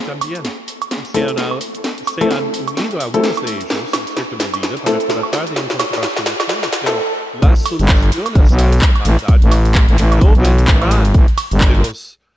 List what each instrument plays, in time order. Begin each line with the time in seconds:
0.21 open hi-hat, high woodblock, shaker
0.35 closed hi-hat, shaker
0.45 snare, closed hi-hat, shaker
0.68 open hi-hat, shaker
0.82 closed hi-hat, high woodblock, shaker
0.91 snare, closed hi-hat, shaker
1.05 closed hi-hat
1.14 grand piano A3 C4 E4 A4, open hi-hat, shaker
1.28 closed hi-hat, shaker
1.38 snare, closed hi-hat, shaker
1.51 high woodblock
1.61 open hi-hat, shaker
1.75 closed hi-hat, shaker
1.84 snare, closed hi-hat, shaker
1.98 closed hi-hat
2.07 open hi-hat, high woodblock, shaker
2.21 grand piano A3 C4 E4 A4, closed hi-hat, shaker
2.31 snare, closed hi-hat, shaker
2.54 open hi-hat, shaker
2.68 closed hi-hat, high woodblock, shaker
2.77 snare, closed hi-hat, shaker
2.91 closed hi-hat
3.00 open hi-hat, shaker
3.14 grand piano A3 C4 E4 A4, closed hi-hat, shaker
3.24 snare, closed hi-hat, shaker
3.37 closed hi-hat, high woodblock
3.47 open hi-hat, shaker
3.61 closed hi-hat, shaker
3.70 snare, closed hi-hat, shaker
3.93 snare, open hi-hat, high woodblock, shaker
4.07 closed hi-hat, shaker
4.17 snare, closed hi-hat, shaker
4.40 snare, open hi-hat, shaker
4.54 closed hi-hat, high woodblock, shaker
4.63 snare, closed hi-hat, shaker
4.77 closed hi-hat
4.86 grand piano A3 C4 E4 A4, snare, open hi-hat, shaker
5.00 closed hi-hat, shaker
5.10 snare, closed hi-hat, shaker
5.23 high woodblock
5.33 snare, open hi-hat, shaker
5.47 closed hi-hat, shaker
5.56 snare, closed hi-hat, shaker
5.70 snare, closed hi-hat
5.79 snare, open hi-hat, high woodblock, shaker
5.93 snare, closed hi-hat, shaker
6.03 snare, closed hi-hat, shaker
6.16 snare
6.26 snare, open hi-hat, shaker
6.40 snare, closed hi-hat, high woodblock, shaker
6.49 snare, closed hi-hat, shaker
6.63 snare, closed hi-hat
6.73 snare, open hi-hat, shaker
6.86 grand piano A3 C4 E4 A4, snare, closed hi-hat, shaker
7.42 fm bass A1, kick, closed hi-hat, shaker
7.56 closed hi-hat
7.66 open hi-hat, ride, high woodblock, shaker
7.79 fm bass G1, closed hi-hat, shaker
7.89 kick, clap, closed hi-hat, shaker
8.02 closed hi-hat
8.12 open hi-hat, ride, shaker
8.26 closed hi-hat, high woodblock, shaker
8.35 fm bass G1, kick, closed hi-hat, shaker
8.49 fm bass B1, closed hi-hat
8.59 open hi-hat, ride, shaker
8.72 closed hi-hat, shaker
8.82 kick, clap, closed hi-hat, shaker
8.96 closed hi-hat, high woodblock
9.05 fm bass A1, open hi-hat, ride, shaker
9.19 closed hi-hat, shaker
9.28 kick, closed hi-hat, shaker
9.42 fm bass A1, closed hi-hat
9.52 open hi-hat, ride, high woodblock, shaker
9.65 closed hi-hat, shaker
9.75 kick, clap, closed hi-hat, shaker
9.88 fm bass A1, closed hi-hat
9.98 fm bass A1, clap, open hi-hat, ride, shaker
10.12 closed hi-hat, high woodblock, shaker
10.21 fm bass G1, kick, closed hi-hat, shaker
10.35 fm bass B1, closed hi-hat
10.45 open hi-hat, ride, shaker
10.58 closed hi-hat, shaker
10.68 fm bass A1, kick, clap, closed hi-hat, shaker
10.82 closed hi-hat, high woodblock
10.91 open hi-hat, ride, shaker
11.05 closed hi-hat, shaker
11.14 fm bass A1, kick, closed hi-hat, shaker
11.28 closed hi-hat
11.38 open hi-hat, ride, high woodblock, shaker
11.51 fm bass G1, closed hi-hat, shaker
11.61 kick, clap, closed hi-hat, shaker
11.75 closed hi-hat
11.84 open hi-hat, ride, shaker